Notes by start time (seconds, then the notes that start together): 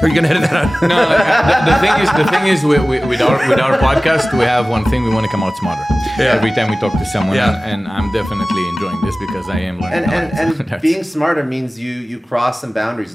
0.01 taiko low-mid, taiko high
0.06 G#5
0.10 F#5, taiko rim, taiko high, high woodblock
0.37 taiko rim, taiko high
0.54 taiko high, high woodblock
0.63 B5, taiko, taiko low-mid, taiko high, high woodblock
0.90 taiko rim, taiko high
1.06 high woodblock
1.16 taiko low-mid, taiko high, high woodblock
1.42 G#5, taiko low-mid, taiko high, high woodblock
1.60 taiko high
1.70 taiko, taiko mid, taiko high, high woodblock
1.96 F#5, taiko mid, taiko high
2.06 G#5
2.12 F#5, taiko mid, taiko high, high woodblock
2.21 G#5, taiko rim, high woodblock
2.25 F#5, taiko high
2.45 G#5 B5
2.49 taiko rim, taiko high
2.66 high woodblock
2.74 F#5, taiko, taiko mid, taiko high, high woodblock
3.02 E5, taiko rim, taiko high
3.16 F#5, high woodblock
3.29 taiko mid, taiko high, high woodblock
3.55 taiko mid, taiko high, high woodblock
3.71 taiko high
3.81 E5, taiko, taiko low-mid, taiko high, high woodblock
4.06 E5, taiko rim, taiko high
4.23 taiko high, high woodblock
4.31 F#5, taiko low-mid, taiko high, high woodblock
4.60 taiko high
4.75 taiko low-mid, taiko high, high woodblock
4.80 C#6
4.85 B5, taiko rim, taiko, taiko high, high woodblock
5.11 taiko rim, taiko high
5.27 high woodblock
5.38 taiko high, high woodblock
5.64 G#5, taiko high, high woodblock
5.90 taiko, taiko low-mid, taiko mid, taiko high, high woodblock
6.17 F#5, taiko high
6.26 G#5
6.32 F#5, taiko high, high woodblock
6.39 G#5, taiko rim, taiko high, high woodblock
6.46 F#5
6.69 G#5, taiko rim, taiko high
6.85 taiko high, high woodblock
6.94 F#5, taiko, taiko low-mid, taiko mid, taiko high, high woodblock
7.20 E5, taiko rim, taiko high
7.35 taiko high, high woodblock
7.40 F#5
7.46 taiko low-mid, taiko mid, taiko high, high woodblock
7.71 taiko high, high woodblock
7.87 taiko high
7.98 B5, taiko, taiko low-mid, taiko high, high woodblock
8.24 C#6, taiko low-mid, taiko high
8.40 taiko low-mid, taiko high, high woodblock
8.50 taiko rim, taiko high, high woodblock
8.77 C#6, taiko rim, taiko high
8.93 taiko high, high woodblock
9.02 B5, taiko, taiko low-mid, taiko high, high woodblock
9.28 taiko rim, taiko high
9.45 high woodblock
9.53 taiko low-mid, taiko high, high woodblock
9.80 F#5, taiko low-mid, taiko high, high woodblock
9.90 G#5
9.95 F#5, taiko high
10.04 G#5, taiko, taiko mid, taiko high, high woodblock
10.10 F#5
10.31 G#5, taiko mid, taiko high
10.47 taiko high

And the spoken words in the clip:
Are you gonna edit that out? No, no, uh, the, the thing is, the thing is, we, we, with our with our podcast, we have one thing: we want to come out smarter. Yeah. Every time we talk to someone, Yeah. and, and I'm definitely enjoying this because I am learning. And a and, lot, so and that's- being smarter means you you cross some boundaries